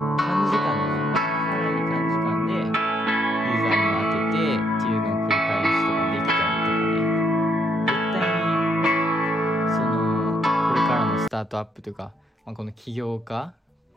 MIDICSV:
0, 0, Header, 1, 2, 480
1, 0, Start_track
1, 0, Tempo, 640342
1, 859, Time_signature, 4, 2, 24, 8
1, 8453, End_track
2, 0, Start_track
2, 0, Title_t, "Clean electric guitar"
2, 0, Program_c, 0, 27
2, 0, Note_on_c, 0, 38, 86
2, 0, Note_on_c, 0, 45, 76
2, 0, Note_on_c, 0, 50, 86
2, 0, Note_on_c, 0, 57, 82
2, 0, Note_on_c, 0, 66, 89
2, 125, Note_off_c, 0, 38, 0
2, 127, Note_off_c, 0, 45, 0
2, 129, Note_off_c, 0, 50, 0
2, 131, Note_off_c, 0, 66, 0
2, 140, Note_on_c, 0, 66, 67
2, 141, Note_off_c, 0, 57, 0
2, 144, Note_on_c, 0, 57, 78
2, 147, Note_on_c, 0, 50, 64
2, 153, Note_on_c, 0, 45, 63
2, 158, Note_on_c, 0, 38, 66
2, 365, Note_off_c, 0, 66, 0
2, 369, Note_off_c, 0, 50, 0
2, 372, Note_off_c, 0, 38, 0
2, 372, Note_off_c, 0, 45, 0
2, 381, Note_on_c, 0, 38, 73
2, 388, Note_on_c, 0, 45, 65
2, 391, Note_on_c, 0, 50, 74
2, 393, Note_off_c, 0, 57, 0
2, 396, Note_on_c, 0, 57, 75
2, 400, Note_on_c, 0, 66, 70
2, 845, Note_off_c, 0, 45, 0
2, 846, Note_off_c, 0, 38, 0
2, 851, Note_off_c, 0, 50, 0
2, 854, Note_on_c, 0, 45, 75
2, 855, Note_off_c, 0, 66, 0
2, 862, Note_on_c, 0, 52, 85
2, 865, Note_off_c, 0, 57, 0
2, 866, Note_on_c, 0, 57, 75
2, 868, Note_on_c, 0, 61, 78
2, 870, Note_on_c, 0, 64, 88
2, 874, Note_on_c, 0, 69, 89
2, 2043, Note_off_c, 0, 45, 0
2, 2054, Note_off_c, 0, 69, 0
2, 2057, Note_on_c, 0, 69, 68
2, 2058, Note_off_c, 0, 64, 0
2, 2061, Note_on_c, 0, 64, 72
2, 2063, Note_off_c, 0, 61, 0
2, 2064, Note_off_c, 0, 57, 0
2, 2066, Note_on_c, 0, 61, 67
2, 2067, Note_on_c, 0, 57, 68
2, 2069, Note_off_c, 0, 52, 0
2, 2072, Note_on_c, 0, 52, 62
2, 2073, Note_on_c, 0, 45, 65
2, 2285, Note_off_c, 0, 45, 0
2, 2294, Note_on_c, 0, 45, 73
2, 2295, Note_off_c, 0, 52, 0
2, 2298, Note_off_c, 0, 57, 0
2, 2298, Note_on_c, 0, 52, 68
2, 2301, Note_on_c, 0, 57, 74
2, 2303, Note_off_c, 0, 61, 0
2, 2305, Note_off_c, 0, 64, 0
2, 2306, Note_on_c, 0, 61, 78
2, 2308, Note_off_c, 0, 69, 0
2, 2308, Note_on_c, 0, 64, 79
2, 2311, Note_on_c, 0, 69, 73
2, 2763, Note_off_c, 0, 45, 0
2, 2777, Note_on_c, 0, 45, 78
2, 2780, Note_off_c, 0, 52, 0
2, 2783, Note_off_c, 0, 57, 0
2, 2783, Note_on_c, 0, 52, 80
2, 2785, Note_off_c, 0, 61, 0
2, 2786, Note_on_c, 0, 57, 83
2, 2788, Note_off_c, 0, 64, 0
2, 2788, Note_on_c, 0, 61, 81
2, 2791, Note_on_c, 0, 64, 85
2, 2793, Note_off_c, 0, 69, 0
2, 2796, Note_on_c, 0, 69, 81
2, 3967, Note_off_c, 0, 45, 0
2, 3975, Note_off_c, 0, 69, 0
2, 3978, Note_on_c, 0, 69, 75
2, 3979, Note_off_c, 0, 64, 0
2, 3982, Note_on_c, 0, 64, 68
2, 3983, Note_off_c, 0, 61, 0
2, 3986, Note_on_c, 0, 61, 71
2, 3987, Note_off_c, 0, 57, 0
2, 3990, Note_off_c, 0, 52, 0
2, 3990, Note_on_c, 0, 57, 69
2, 3993, Note_on_c, 0, 52, 70
2, 3996, Note_on_c, 0, 45, 59
2, 4209, Note_off_c, 0, 45, 0
2, 4218, Note_on_c, 0, 45, 70
2, 4223, Note_off_c, 0, 52, 0
2, 4224, Note_off_c, 0, 57, 0
2, 4226, Note_on_c, 0, 52, 71
2, 4227, Note_off_c, 0, 61, 0
2, 4227, Note_on_c, 0, 57, 70
2, 4230, Note_on_c, 0, 61, 74
2, 4232, Note_off_c, 0, 64, 0
2, 4233, Note_off_c, 0, 69, 0
2, 4235, Note_on_c, 0, 64, 77
2, 4236, Note_on_c, 0, 69, 75
2, 4687, Note_off_c, 0, 45, 0
2, 4703, Note_on_c, 0, 45, 69
2, 4706, Note_off_c, 0, 52, 0
2, 4709, Note_off_c, 0, 57, 0
2, 4709, Note_on_c, 0, 52, 75
2, 4712, Note_on_c, 0, 57, 87
2, 4714, Note_off_c, 0, 61, 0
2, 4714, Note_off_c, 0, 64, 0
2, 4717, Note_on_c, 0, 61, 88
2, 4717, Note_on_c, 0, 64, 87
2, 4719, Note_off_c, 0, 69, 0
2, 4722, Note_on_c, 0, 69, 83
2, 5890, Note_off_c, 0, 45, 0
2, 5893, Note_off_c, 0, 52, 0
2, 5897, Note_off_c, 0, 61, 0
2, 5897, Note_off_c, 0, 64, 0
2, 5903, Note_off_c, 0, 69, 0
2, 5906, Note_on_c, 0, 69, 80
2, 5912, Note_on_c, 0, 64, 78
2, 5915, Note_off_c, 0, 57, 0
2, 5915, Note_on_c, 0, 61, 73
2, 5918, Note_on_c, 0, 57, 71
2, 5919, Note_on_c, 0, 52, 66
2, 5925, Note_on_c, 0, 45, 63
2, 6134, Note_off_c, 0, 64, 0
2, 6135, Note_off_c, 0, 61, 0
2, 6136, Note_off_c, 0, 45, 0
2, 6137, Note_off_c, 0, 52, 0
2, 6145, Note_on_c, 0, 45, 70
2, 6151, Note_on_c, 0, 52, 80
2, 6154, Note_off_c, 0, 57, 0
2, 6157, Note_on_c, 0, 57, 72
2, 6162, Note_on_c, 0, 61, 70
2, 6162, Note_on_c, 0, 64, 77
2, 6163, Note_off_c, 0, 69, 0
2, 6166, Note_on_c, 0, 69, 75
2, 6610, Note_off_c, 0, 45, 0
2, 6613, Note_off_c, 0, 52, 0
2, 6618, Note_off_c, 0, 61, 0
2, 6618, Note_off_c, 0, 64, 0
2, 6620, Note_on_c, 0, 45, 76
2, 6625, Note_off_c, 0, 57, 0
2, 6627, Note_on_c, 0, 52, 81
2, 6628, Note_on_c, 0, 57, 81
2, 6633, Note_on_c, 0, 61, 85
2, 6636, Note_off_c, 0, 69, 0
2, 6637, Note_on_c, 0, 64, 84
2, 6639, Note_on_c, 0, 69, 86
2, 7805, Note_off_c, 0, 45, 0
2, 7809, Note_off_c, 0, 52, 0
2, 7809, Note_off_c, 0, 57, 0
2, 7812, Note_off_c, 0, 61, 0
2, 7814, Note_off_c, 0, 64, 0
2, 7815, Note_off_c, 0, 69, 0
2, 7823, Note_on_c, 0, 69, 70
2, 7831, Note_on_c, 0, 64, 67
2, 7837, Note_on_c, 0, 61, 77
2, 7839, Note_on_c, 0, 57, 73
2, 7841, Note_on_c, 0, 52, 63
2, 7846, Note_on_c, 0, 45, 58
2, 8045, Note_off_c, 0, 45, 0
2, 8047, Note_off_c, 0, 69, 0
2, 8051, Note_off_c, 0, 52, 0
2, 8051, Note_off_c, 0, 64, 0
2, 8054, Note_off_c, 0, 61, 0
2, 8054, Note_on_c, 0, 45, 68
2, 8055, Note_off_c, 0, 57, 0
2, 8060, Note_on_c, 0, 52, 69
2, 8064, Note_on_c, 0, 57, 71
2, 8065, Note_on_c, 0, 61, 69
2, 8070, Note_on_c, 0, 64, 76
2, 8073, Note_on_c, 0, 69, 78
2, 8453, Note_off_c, 0, 45, 0
2, 8453, Note_off_c, 0, 52, 0
2, 8453, Note_off_c, 0, 57, 0
2, 8453, Note_off_c, 0, 61, 0
2, 8453, Note_off_c, 0, 64, 0
2, 8453, Note_off_c, 0, 69, 0
2, 8453, End_track
0, 0, End_of_file